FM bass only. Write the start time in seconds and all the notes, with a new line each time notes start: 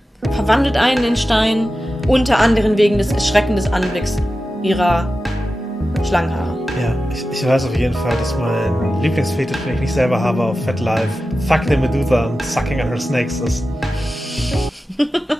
0.25 C#2
0.97 G#1
1.16 G#1
1.87 B1
2.04 B1
2.39 G#1
2.94 A#1
3.11 B1
3.82 F#1
4.01 F#1
4.73 B1
4.89 B1
5.25 G#1
5.80 D#2
5.96 E2
6.68 B1
6.87 B1
7.59 E2
7.75 E2
8.11 C#2
8.66 F2
8.82 F#2
9.53 C#2
9.73 C#2
10.25 F#3
10.61 F#2
10.96 G#2
11.32 C2
11.68 C#2
12.39 G#1
12.59 G#1
13.30 B1
13.47 B1
13.83 G#1
14.38 A#1
14.54 B1